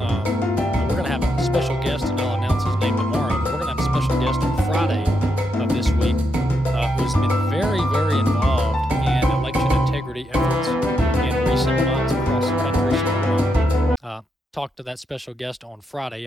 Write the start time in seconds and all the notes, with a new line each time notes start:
Already playing: G2
0.09 cowbell, low conga, low agogo
0.25 A3 B3 E4, cowbell, high conga, low agogo, claves, maracas
0.41 F4 F5, cowbell, high conga
0.57 G4 D5 E5 G5, cowbell, high conga, low timbale, low agogo, maracas
0.73 D2, cowbell, high conga, low conga, low agogo, claves, maracas
0.90 cowbell, high conga, low conga, maracas
1.05 A3 B3 E4, high conga, maracas
1.22 C2, cowbell, high conga, low timbale, low agogo, claves, maracas
1.38 F4 F5, cowbell, high conga, maracas
1.53 G4 C5 E5 G5, cowbell, high conga, low agogo, maracas
1.70 high conga, low agogo, claves
1.86 cowbell, high conga, low timbale, maracas
2.01 G2 B3 D4 E4, cowbell, high conga, low agogo, maracas
2.17 cowbell, high conga, low agogo, claves, maracas
2.29 G5, high conga
2.38 B5
2.49 G2 D6, cowbell, high conga, low timbale, low agogo, maracas
2.65 C6, cowbell, high conga, low agogo, maracas
2.81 A3 B3 E4 B5, cowbell, high conga, low agogo, claves, maracas
2.97 C6, cowbell, high conga
3.13 D6, cowbell, high conga, low timbale, low agogo, maracas
3.30 D2 D#6, cowbell, high conga, low conga, low agogo, claves, maracas
3.45 E6, cowbell, high conga, maracas
3.62 D#6, high conga, maracas
3.78 C2 D6, cowbell, high conga, low timbale, low agogo, claves, maracas
3.93 C6, cowbell, high conga, maracas
4.10 B3 D4 E4 B5, cowbell, high conga, low agogo, maracas
4.26 C6, high conga, low agogo, claves
4.42 A5, cowbell, high conga, low timbale, maracas
4.58 G2 F#5, cowbell, high timbale, low agogo, maracas
4.70 F#5, cowbell, maracas
4.74 G5, high conga, high timbale, low agogo, claves
4.91 high conga, low timbale
5.05 G2, cowbell, high conga, low timbale, low agogo, maracas
5.21 cowbell, high conga, low timbale, low agogo, maracas
5.37 cowbell, high conga, low agogo, claves, maracas
5.53 A3 B3 E4, cowbell, high conga
5.70 cowbell, high conga, low timbale, low agogo, maracas
5.85 D2, cowbell, high conga, low conga, low agogo, claves, maracas
6.01 A3 B3 E4, cowbell, high conga, low conga, maracas
6.18 high conga, maracas
6.34 C2, cowbell, high conga, low timbale, low agogo, claves, maracas
6.50 cowbell, high conga, maracas
6.65 E5, cowbell, high conga, low agogo, maracas
6.82 G5, high conga, low agogo, claves, maracas
6.98 B5, cowbell, high conga, low timbale, maracas
7.14 G2 B3 D4 E4 D6, cowbell, high conga, low agogo, maracas
7.30 E6, cowbell, high conga, low agogo, claves, maracas
7.47 G5, high conga
7.62 G2 B5, cowbell, high conga, low timbale, low agogo, maracas
7.78 D6, cowbell, high conga, low agogo, maracas
7.94 E6, cowbell, high conga, low agogo, claves, maracas
8.10 A3 B3 E4 D#6, cowbell, high conga, maracas
8.26 D6, cowbell, high conga, low timbale, low agogo, maracas
8.42 D2 C6, cowbell, high conga, low conga, low agogo, claves, maracas
8.58 B5, cowbell, high conga, maracas
8.74 A5, high conga
8.90 C2 G5, cowbell, high conga, low timbale, low agogo, claves, maracas
9.06 F#5, cowbell, high conga, maracas
9.22 C2 G5 B5 C6, cowbell, high conga, high timbale, claves, maracas
9.54 C2 G5 B5 C6, cowbell, high conga, high timbale, claves, maracas
9.70 C2 G5 B5 C6, cowbell, high conga, high timbale, claves, maracas
10.34 C2 G2 E3 G5 B5 C6, cowbell, high conga, high timbale, claves, maracas
10.50 cowbell, high conga, low agogo, maracas
10.66 B3 B4 B5, cowbell, high conga
10.82 B2 G3, cowbell, high conga, low timbale, low agogo, maracas
10.98 D2 C3 A3 E4 E5 E6, cowbell, high conga, low conga, low agogo, maracas
11.14 D3 B3, cowbell, high conga, low conga, maracas
11.29 D3 B3 B4 B5, high conga, maracas
11.46 C2 G3 G4 G5, cowbell, high conga, low timbale, low agogo, maracas
11.61 E3 C4, cowbell, high conga, maracas
11.78 E3 E4 E5, cowbell, high conga, low agogo, maracas
11.94 C3 G3 A3 G4 G5, high conga, low agogo
12.10 B2 G3, cowbell, high conga, low timbale, maracas
12.26 G2 B3 B4 B5, cowbell, high conga, low agogo, maracas
12.42 G2 E3, cowbell, high conga, low agogo, maracas
12.58 E4 E5 E6, high conga, maracas
12.74 G2 B3 B4 B5, cowbell, high conga, low timbale, low agogo, maracas
12.90 G2 E3 E4 E5, cowbell, high conga, low agogo, maracas
13.06 cowbell, high conga, low agogo, maracas
13.23 B3 B4 B5, cowbell, high conga
13.38 B2 G3, cowbell, high conga, low timbale, low agogo, maracas
13.54 D2 C3 A3 E4 E5 E6, cowbell, high conga, low conga, low agogo, maracas
13.70 D3 B3, cowbell, high conga, maracas
13.87 D3 B3 B4 B5, high conga